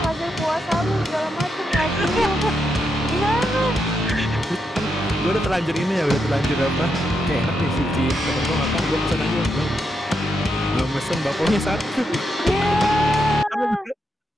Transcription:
0.04 muted fingered electric bass stroke soft
0.04 muted distorted electric guitar stroke medium
0.04 kick loud
0.04 ride loud
0.37 muted distorted electric guitar stroke medium
0.37 muted fingered electric bass stroke soft
0.37 ride medium
0.71 1.04 D1 medium
0.71 0.99 D2 medium
0.71 0.99 A2 medium
0.71 snare loud
0.71 ride medium
1.05 ride medium
1.39 muted distorted electric guitar stroke medium
1.39 muted fingered electric bass stroke soft
1.39 ride loud
1.73 2.05 F1 medium
1.73 2.06 F2 medium
1.73 2.07 C3 medium
1.73 2.07 F3 loud
1.73 kick loud
1.73 ride medium
2.07 2.71 D1 medium
2.07 2.73 D2 medium
2.07 2.74 A2 medium
2.07 2.75 D3 loud
2.07 snare loud
2.07 ride medium
2.41 ride medium
2.74 3.38 D1 loud
2.74 3.41 D2 loud
2.74 3.42 A2 loud
2.74 3.42 D3 loud
2.74 kick loud
2.74 ride loud
3.08 ride medium
3.41 3.74 G#1 medium
3.41 3.74 G#2 medium
3.41 3.75 D#3 loud
3.41 3.75 G#3 loud
3.41 snare loud
3.41 ride medium
3.75 4.07 A1 loud
3.75 4.08 A2 medium
3.75 4.09 E3 medium
3.75 4.09 A3 loud
3.75 kick loud
3.75 ride medium
4.09 4.41 D1 medium
4.09 4.37 D2 medium
4.09 4.37 A2 medium
4.09 kick loud
4.09 ride medium
4.43 ride medium
4.76 5.08 G1 medium
4.76 5.09 G2 medium
4.76 5.09 D3 medium
4.76 5.10 G3 loud
4.76 snare loud
4.76 ride medium
5.09 5.41 G#1 medium
5.09 5.42 G#2 medium
5.09 5.43 D#3 loud
5.09 5.43 G#3 loud
5.09 kick loud
5.09 ride medium
5.43 muted distorted electric guitar stroke medium
5.43 muted fingered electric bass stroke soft
5.43 kick loud
5.43 ride medium
5.76 muted distorted electric guitar stroke medium
5.76 muted fingered electric bass stroke soft
5.76 ride medium
5.95 snare soft
6.10 6.42 D1 medium
6.10 6.37 D2 medium
6.10 6.38 A2 medium
6.10 snare loud
6.10 ride medium
6.43 8.08 F1 medium
6.43 8.11 F2 medium
6.43 8.11 C3 medium
6.43 8.11 F3 medium
6.43 kick loud
6.43 ride medium
6.77 high tom medium
6.94 snare medium
7.10 kick medium
7.27 kick medium
7.44 mid tom medium
7.60 mid tom medium
7.77 kick medium
7.93 floor tom medium
8.10 8.74 D1 loud
8.10 8.77 D2 medium
8.10 8.78 A2 medium
8.10 8.77 D3 loud
8.10 kick loud
8.10 crash loud
8.45 ride medium
8.62 snare soft
8.77 9.09 G#1 medium
8.77 9.09 G#2 loud
8.77 9.10 D#3 loud
8.77 9.10 G#3 loud
8.77 snare loud
8.77 ride loud
9.09 9.43 A1 medium
9.09 9.43 A2 loud
9.09 9.43 E3 loud
9.09 9.44 A3 loud
9.09 kick loud
9.09 ride medium
9.44 9.77 D1 medium
9.44 9.72 D2 medium
9.44 9.72 A2 medium
9.44 kick loud
9.44 ride loud
9.78 ride medium
10.10 10.43 G1 medium
10.10 10.44 G2 medium
10.10 10.45 D3 loud
10.10 10.45 G3 loud
10.10 snare loud
10.10 ride medium
10.45 10.77 G#1 medium
10.45 10.78 G#2 loud
10.45 10.79 D#3 loud
10.45 10.79 G#3 loud
10.45 kick loud
10.45 ride medium
10.79 muted distorted electric guitar stroke medium
10.79 muted fingered electric bass stroke soft
10.79 kick loud
10.79 ride loud
11.13 muted distorted electric guitar stroke medium
11.13 muted fingered electric bass stroke soft
11.13 ride medium
11.31 snare soft
11.46 11.78 D1 medium
11.46 11.73 D2 medium
11.46 11.74 A2 medium
11.46 snare loud
11.46 ride loud
11.80 ride medium
12.14 muted distorted electric guitar stroke medium
12.14 muted fingered electric bass stroke soft
12.14 ride loud
12.46 12.78 F1 medium
12.46 12.80 F2 loud
12.46 12.80 C3 loud
12.46 12.80 F3 loud
12.46 kick loud
12.46 ride medium
12.80 13.43 D1 medium
12.80 13.43 D2 loud
12.80 13.43 A2 loud
12.80 13.43 D3 loud
12.80 snare loud
12.80 ride medium
13.13 ride medium

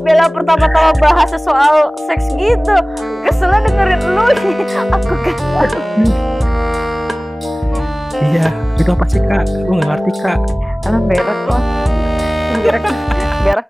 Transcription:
0.00 0.42 F3 medium
0.00 0.42 F4 medium
0.00 0.43 G#4 medium
0.00 0.43 C5 medium
0.00 0.44 D5 medium
0.24 closed hi-hat medium
0.58 1.70 D#4 medium
0.58 1.71 A#4 medium
0.58 1.71 D5 medium
0.58 1.71 F5 medium
0.58 kick medium
0.58 closed hi-hat medium
0.63 1.72 G5 medium
0.95 kick loud
0.95 closed hi-hat medium
1.28 closed hi-hat medium
1.64 closed hi-hat medium
1.97 2.31 D#4 medium
1.97 2.31 A#4 medium
1.97 2.32 D5 medium
1.97 2.32 F5 medium
1.97 2.33 G5 medium
1.97 closed hi-hat medium
2.17 kick medium
2.30 3.40 D4 medium
2.30 3.41 A4 medium
2.30 3.41 C5 medium
2.30 3.42 E5 medium
2.30 3.42 F#5 medium
2.30 closed hi-hat medium
2.49 kick medium
2.65 closed hi-hat soft
2.97 3.36 A3 medium
2.97 closed hi-hat medium
3.31 3.71 C4 medium
3.31 kick medium
3.31 closed hi-hat medium
3.52 kick medium
3.67 4.17 G1 loud
3.67 4.06 G3 medium
3.67 5.05 B3 loud
3.67 4.07 G4 medium
3.67 4.07 A4 medium
3.67 4.08 B4 medium
3.67 4.08 E5 loud
3.67 kick loud
3.67 closed hi-hat loud
4.01 closed hi-hat medium
4.01 tambourine soft
4.20 4.58 G3 medium
4.20 4.59 G4 medium
4.20 4.59 A4 medium
4.20 4.60 B4 medium
4.20 4.60 E5 medium
4.37 cross-stick loud
4.37 closed hi-hat medium
4.68 5.04 G3 medium
4.68 5.04 G4 medium
4.68 5.04 A4 medium
4.68 5.05 B4 medium
4.68 closed hi-hat medium
4.68 tambourine medium
4.73 5.05 E5 medium
4.90 kick medium
5.03 5.35 F1 medium
5.03 5.41 A#3 medium
5.03 closed hi-hat medium
5.38 5.69 F1 medium
5.38 6.06 F3 medium
5.38 5.73 D4 loud
5.38 6.07 F4 medium
5.38 6.07 G#4 medium
5.38 6.07 C5 medium
5.38 5.47 C#5 medium
5.38 closed hi-hat medium
5.38 tambourine soft
5.48 6.05 D5 medium
5.70 cross-stick loud
5.70 closed hi-hat medium
5.74 6.09 G#3 medium
6.04 6.36 D#2 medium
6.04 6.43 C4 medium
6.04 7.15 D#4 medium
6.04 7.16 A#4 medium
6.04 7.16 D5 medium
6.04 7.17 F5 medium
6.04 kick medium
6.04 closed hi-hat medium
6.04 tambourine medium
6.08 7.17 G5 medium
6.40 7.58 D#2 loud
6.40 7.51 A#3 loud
6.40 kick loud
6.40 closed hi-hat medium
6.73 closed hi-hat medium
6.73 tambourine soft
7.10 cross-stick loud
7.10 closed hi-hat medium
7.41 7.76 D#4 medium
7.41 7.77 A#4 medium
7.41 7.77 D5 medium
7.41 7.77 F5 medium
7.41 closed hi-hat medium
7.41 tambourine medium
7.45 7.78 A#5 medium
7.62 7.76 D2 medium
7.62 kick medium
7.72 7.81 C#4 medium
7.72 closed hi-hat medium
7.77 8.08 D2 medium
7.77 8.12 D4 medium
8.10 8.42 C4 medium
8.10 8.89 D4 medium
8.10 8.89 A4 medium
8.10 8.90 C5 medium
8.10 8.90 E5 medium
8.10 8.91 F#5 medium
8.10 closed hi-hat medium
8.10 tambourine soft
8.41 8.49 G#3 medium
8.41 closed hi-hat medium
8.45 8.77 A1 medium
8.45 9.00 A3 medium
8.45 cross-stick loud
8.63 kick medium
8.77 9.09 F#1 medium
8.77 kick medium
8.77 closed hi-hat medium
8.77 tambourine medium
8.97 kick medium
9.12 9.62 G1 loud
9.12 9.52 G3 loud
9.12 9.52 G4 loud
9.12 9.53 A4 loud
9.12 9.53 B4 loud
9.12 9.54 E5 loud
9.12 kick loud
9.12 closed hi-hat medium
9.46 closed hi-hat medium
9.46 tambourine soft
9.65 10.04 G3 medium
9.65 10.04 G4 medium
9.65 10.04 A4 medium
9.65 10.05 B4 medium
9.65 9.82 E5 medium
9.82 10.00 D5 soft
9.82 10.00 G5 medium
9.82 cross-stick loud
9.82 closed hi-hat medium
10.01 10.33 E5 medium
10.01 10.33 A5 medium
10.13 closed hi-hat medium
10.13 tambourine medium
10.34 10.67 E5 medium
10.34 10.67 B5 medium
10.34 kick medium
10.48 10.80 F1 loud
10.48 closed hi-hat medium
10.82 11.14 F1 loud
10.82 11.51 F3 medium
10.82 11.52 F4 medium
10.82 11.52 G#4 medium
10.82 11.53 C5 medium
10.82 10.92 C#5 medium
10.82 closed hi-hat medium
10.82 tambourine soft
10.93 11.50 D5 medium
11.15 cross-stick loud
11.15 closed hi-hat medium
11.19 11.48 A#3 loud
11.47 11.81 D#2 loud
11.47 11.55 C#4 medium
11.47 12.60 G4 medium
11.47 12.61 A#4 medium
11.47 kick loud
11.51 11.88 D4 loud
11.51 12.61 D5 medium
11.51 12.62 F5 medium
11.51 12.62 G5 medium
11.51 closed hi-hat medium
11.51 tambourine medium
11.86 13.03 D#2 loud
11.86 12.88 D#4 loud
11.86 kick loud
11.86 closed hi-hat medium
12.06 cross-stick soft
12.19 closed hi-hat medium
12.19 tambourine soft
12.55 cross-stick loud
12.55 closed hi-hat medium
12.86 13.21 D4 medium
12.86 13.53 D4 loud
12.86 13.22 A#4 medium
12.86 13.22 D5 medium
12.86 13.22 F5 medium
12.86 13.23 G5 medium
12.86 closed hi-hat medium
12.86 tambourine medium
13.08 13.21 D2 medium
13.08 kick medium
13.20 13.53 D2 loud
13.20 closed hi-hat medium
13.40 kick medium

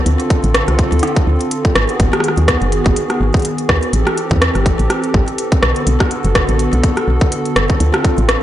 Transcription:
0.00 1.72 D3 medium
0.06 0.17 D2 loud
0.06 1.74 C4 medium
0.06 1.74 F4 medium
0.06 1.74 A4 medium
0.06 closed hi-hat medium
0.20 closed hi-hat soft
0.30 kick loud
0.30 closed hi-hat medium
0.44 0.63 A1 loud
0.44 closed hi-hat soft
0.54 cross-stick loud
0.54 closed hi-hat medium
0.68 0.87 C2 medium
0.68 cross-stick soft
0.68 closed hi-hat soft
0.79 kick loud
0.79 closed hi-hat medium
0.92 1.01 D2 medium
0.92 closed hi-hat soft
0.99 cross-stick medium
0.99 closed hi-hat soft
1.03 closed hi-hat medium
1.07 closed hi-hat soft
1.16 kick loud
1.16 closed hi-hat soft
1.27 1.38 D2 medium
1.41 closed hi-hat soft
1.51 closed hi-hat medium
1.65 kick loud
1.65 closed hi-hat soft
1.75 1.86 G#1 medium
1.75 3.91 D#3 medium
1.75 3.91 B3 medium
1.75 3.91 F#4 medium
1.75 3.91 G#4 medium
1.75 cross-stick loud
1.75 closed hi-hat medium
1.89 closed hi-hat soft
2.00 2.11 G#1 loud
2.00 kick loud
2.00 closed hi-hat medium
2.13 cross-stick medium
2.13 closed hi-hat soft
2.20 cross-stick medium
2.20 closed hi-hat medium
2.28 cross-stick soft
2.37 2.56 D#2 medium
2.37 closed hi-hat soft
2.48 kick loud
2.48 cross-stick loud
2.48 closed hi-hat medium
2.62 2.80 F#1 medium
2.62 closed hi-hat soft
2.72 closed hi-hat medium
2.86 2.94 G#1 medium
2.86 kick loud
2.86 closed hi-hat soft
2.96 closed hi-hat medium
3.10 cross-stick soft
3.10 closed hi-hat soft
3.21 3.31 G#1 medium
3.34 kick loud
3.34 closed hi-hat soft
3.37 closed hi-hat soft
3.40 closed hi-hat soft
3.42 closed hi-hat soft
3.45 closed hi-hat medium
3.58 closed hi-hat soft
3.69 3.80 D#2 medium
3.69 kick loud
3.69 cross-stick loud
3.83 closed hi-hat soft
3.93 4.04 A1 loud
3.93 5.61 E3 medium
3.93 5.61 C4 medium
3.93 5.61 G4 medium
3.93 8.43 A4 medium
3.93 closed hi-hat medium
4.07 cross-stick medium
4.07 closed hi-hat soft
4.17 closed hi-hat medium
4.31 4.50 E2 medium
4.31 kick loud
4.31 closed hi-hat soft
4.42 cross-stick loud
4.42 closed hi-hat medium
4.55 4.74 G1 medium
4.55 cross-stick soft
4.55 closed hi-hat soft
4.66 kick loud
4.66 closed hi-hat medium
4.79 4.88 A1 medium
4.79 closed hi-hat soft
4.90 cross-stick medium
4.90 closed hi-hat medium
5.04 closed hi-hat soft
5.14 5.25 A1 medium
5.14 kick loud
5.28 closed hi-hat soft
5.38 closed hi-hat medium
5.52 kick loud
5.52 closed hi-hat soft
5.63 5.73 B1 medium
5.63 7.78 D3 medium
5.63 7.78 B3 medium
5.63 7.78 F#4 medium
5.63 cross-stick loud
5.63 closed hi-hat medium
5.76 closed hi-hat soft
5.87 5.98 B1 loud
5.87 closed hi-hat medium
6.00 kick loud
6.00 cross-stick medium
6.00 closed hi-hat soft
6.11 closed hi-hat medium
6.24 6.43 F#1 loud
6.24 closed hi-hat soft
6.35 kick loud
6.35 cross-stick loud
6.35 closed hi-hat medium
6.49 6.68 A1 medium
6.49 closed hi-hat soft
6.59 closed hi-hat medium
6.73 6.81 B1 medium
6.73 closed hi-hat soft
6.84 kick medium
6.84 closed hi-hat medium
6.97 cross-stick medium
6.97 closed hi-hat soft
7.08 7.19 B1 medium
7.21 kick loud
7.21 closed hi-hat soft
7.32 closed hi-hat medium
7.45 closed hi-hat soft
7.56 7.67 F#1 medium
7.56 cross-stick loud
7.56 closed hi-hat medium
7.70 kick medium
7.70 closed hi-hat soft
7.80 7.91 D2 loud
7.80 8.43 D3 medium
7.80 8.43 C4 medium
7.80 8.43 F4 medium
7.80 closed hi-hat medium
7.94 cross-stick medium
7.94 closed hi-hat soft
8.04 kick loud
8.04 closed hi-hat medium
8.18 8.37 A1 loud
8.18 closed hi-hat soft
8.29 cross-stick loud
8.29 closed hi-hat medium

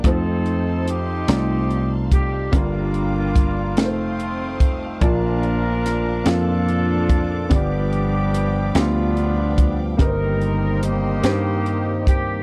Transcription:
0.04 1.25 F2 medium
0.04 0.99 A3 medium
0.04 0.87 C4 medium
0.04 0.87 D#4 medium
0.04 1.00 D#4 medium
0.04 1.00 F4 medium
0.04 0.84 A4 medium
0.04 1.00 C5 medium
0.04 9.97 F5 medium
0.04 2.52 A5 medium
0.04 2.52 C6 medium
0.04 kick medium
0.04 closed hi-hat medium
0.46 closed hi-hat soft
0.88 1.96 C4 medium
0.88 1.96 D#4 medium
0.88 1.96 G4 medium
0.88 closed hi-hat medium
1.27 2.49 C2 medium
1.27 2.23 A3 soft
1.27 2.23 D#4 medium
1.27 2.24 F4 soft
1.27 2.24 D5 medium
1.27 snare loud
1.27 closed hi-hat medium
1.71 closed hi-hat soft
2.12 2.51 G4 medium
2.12 kick medium
2.12 closed hi-hat medium
2.52 3.77 G1 medium
2.52 3.74 G2 medium
2.52 3.48 G3 medium
2.52 3.74 A#3 medium
2.52 3.48 D4 medium
2.52 3.74 D4 medium
2.52 3.48 F4 medium
2.52 3.79 F4 medium
2.52 3.49 A#4 medium
2.52 3.76 G5 medium
2.52 3.76 A#5 medium
2.52 3.76 D6 medium
2.52 kick medium
2.52 closed hi-hat medium
2.94 closed hi-hat soft
3.36 kick medium
3.36 closed hi-hat medium
3.76 4.98 F1 medium
3.76 4.72 A3 medium
3.76 4.99 A3 medium
3.76 4.99 C4 medium
3.76 4.72 D#4 soft
3.76 4.73 F4 soft
3.76 4.72 F4 medium
3.76 3.85 A#4 soft
3.76 7.47 A5 medium
3.76 5.01 C6 medium
3.76 5.00 D#6 medium
3.76 snare medium
3.76 closed hi-hat medium
3.85 4.76 C5 medium
4.20 closed hi-hat soft
4.60 kick medium
4.60 closed hi-hat soft
5.00 6.22 A#1 medium
5.00 6.22 A#2 soft
5.00 7.47 F3 soft
5.00 5.96 A#3 medium
5.00 7.47 A#3 soft
5.00 7.47 D4 soft
5.00 6.23 D4 medium
5.00 5.97 F4 medium
5.00 6.23 F4 medium
5.00 5.09 G4 soft
5.00 6.23 A#4 medium
5.00 5.97 D5 medium
5.00 5.97 A5 medium
5.00 9.96 D6 medium
5.00 kick medium
5.00 closed hi-hat medium
5.09 7.50 F4 soft
5.43 closed hi-hat soft
5.86 snare soft
5.86 closed hi-hat medium
6.24 7.47 F2 medium
6.24 7.20 A#3 medium
6.24 7.21 F4 soft
6.24 7.48 F4 medium
6.24 7.21 A4 soft
6.24 7.52 A4 medium
6.24 7.22 F5 medium
6.24 snare medium
6.24 closed hi-hat medium
6.28 7.48 D4 medium
6.69 closed hi-hat soft
7.09 kick medium
7.09 closed hi-hat medium
7.49 8.71 G1 medium
7.49 8.71 G2 medium
7.49 9.95 F3 soft
7.49 8.45 B3 medium
7.49 9.96 B3 soft
7.49 8.72 B3 medium
7.49 9.96 D4 soft
7.49 8.45 F4 medium
7.49 7.57 F#4 soft
7.49 8.46 G4 medium
7.49 8.46 D5 medium
7.49 12.43 G5 medium
7.49 9.97 B5 medium
7.49 kick medium
7.49 closed hi-hat medium
7.53 8.73 D4 medium
7.53 8.77 G4 medium
7.53 9.98 G4 medium
7.93 closed hi-hat soft
8.34 closed hi-hat medium
8.75 9.96 D2 medium
8.75 9.70 B3 medium
8.75 9.84 B3 medium
8.75 9.84 D4 medium
8.75 9.70 F4 soft
8.75 9.65 F4 medium
8.75 9.71 G4 soft
8.75 9.71 F5 medium
8.75 snare medium
8.75 closed hi-hat medium
9.17 closed hi-hat soft
9.58 kick medium
9.58 closed hi-hat medium
9.97 11.20 G1 medium
9.97 11.20 G2 medium
9.97 12.43 D#3 soft
9.97 10.93 A#3 medium
9.97 12.43 A#3 soft
9.97 12.43 C4 soft
9.97 10.94 D#4 medium
9.97 10.82 D#4 medium
9.97 10.94 G4 medium
9.97 12.43 G4 medium
9.97 10.79 A#4 medium
9.97 10.06 B4 medium
9.97 12.43 D#5 medium
9.97 12.43 A#5 medium
9.97 12.43 C6 medium
9.97 kick medium
9.97 closed hi-hat medium
10.07 10.98 C5 medium
10.41 closed hi-hat soft
10.82 12.03 A#3 medium
10.82 12.03 D#4 medium
10.82 12.03 G4 medium
10.82 closed hi-hat medium
11.22 12.43 G2 medium
11.22 12.18 A#3 medium
11.22 12.18 D#4 soft
11.22 12.19 G4 medium
11.22 12.19 C5 medium
11.22 snare medium
11.22 closed hi-hat medium
11.66 closed hi-hat soft
12.07 12.43 G4 medium
12.07 kick medium
12.07 closed hi-hat medium

